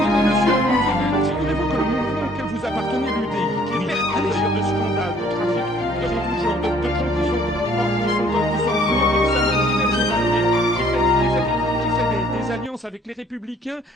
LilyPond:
<<
  \new Staff \with { instrumentName = "Violin section" } { \time 6/8 \key c \minor \tempo 4. = 95 aes''4 c'''8 b''8 f''8 d''8 | ees''2~ ees''8 r8 | \key ees \major g''4 c'''8 bes''4 d'''8 | ees'''8 bes''8 aes''8 g''4. |
d''4 g''8 f''4 a''8 | bes''8 g''8 f''8 d''4. | f''4 c'''8 bes''4 d'''8 | des'''4 f'''8 ees'''4 g'''8 |
bes''4 d'''8 c'''8 bes''8 aes''8 | bes''2~ bes''8 r8 | }
  \new Staff \with { instrumentName = "Viola section" } { \time 6/8 \key c \minor << { r4 c''16 r4 r16 g'16 r16 | r4 g'16 r16 g'8 f'8 ees'8 | \key ees \major ees'4. d'4. | ees'2. |
f'2.~ | f'2. | f'4. ees'4.~ | ees'2. |
f'2. | ees'4. d'4 r8 | } \\ { r4 f'16 r4 r16 d'16 r16 | r4 ees'16 r4. r16 | g4. aes4. | g2. |
f2.~ | f2. | aes2. | g4. aes4. |
f4. g4. | bes2~ bes8 r8 | } >> }
  \new Staff \with { instrumentName = "Violin section" } { \time 6/8 \key c \minor << { f'4. d'4. | ees'2~ ees'16 r8. | \key ees \major bes'2.~ | bes'2. |
bes'4. ees''4. | d''2.~ | d''4. ees''4.~ | ees''2. |
d''4. ees''4.~ | ees''4. d'8 c'8 bes8 | } \\ { r2. | r2. | g16 bes16 ees'16 g'16 ees'16 bes16 aes16 bes16 d'16 f'16 d'16 bes16 | bes16 ees'16 g'16 bes'16 g'16 ees'16 bes16 ees'16 g'16 bes'16 g'16 ees'16 |
bes16 d'16 f'16 bes'16 f'16 d'16 c'16 ees'16 f'16 a'16 f'16 ees'16 | bes16 d'16 f'16 bes'16 f'16 d'16 bes16 d'16 f'16 bes'16 f'16 d'16 | d'16 f'16 aes'16 bes'16 aes'16 f'16 bes16 ees'16 g'16 bes'16 g'16 ees'16 | des'16 ees'16 g'16 bes'16 g'16 ees'16 aes16 c'16 ees'16 aes'16 ees'16 c'16 |
bes16 d'16 f'16 bes'16 f'16 d'16 g16 c'16 ees'16 g'16 ees'16 c'16 | g16 bes16 ees'16 g'16 ees'16 bes16 r4. | } >> }
  \new Staff \with { instrumentName = "Cello section" } { \clef bass \time 6/8 \key c \minor aes4 c'8 b8 f8 d8 | ees2~ ees8 r8 | \key ees \major ees,4. f,4. | g,2. |
bes,4. c4. | d2. | bes,4. ees4. | des4. c4. |
bes,4. c4. | bes,2~ bes,8 r8 | }
  \new Staff \with { instrumentName = "Double bass section" } { \clef bass \time 6/8 \key c \minor f,,4. g,,4. | c,4. g,,4. | \key ees \major ees,4. f,,4. | g,,2. |
bes,,4. c,4. | d,2. | bes,,4. ees,4. | des,4. c,4. |
bes,,4. c,4. | bes,,2~ bes,,8 r8 | }
>>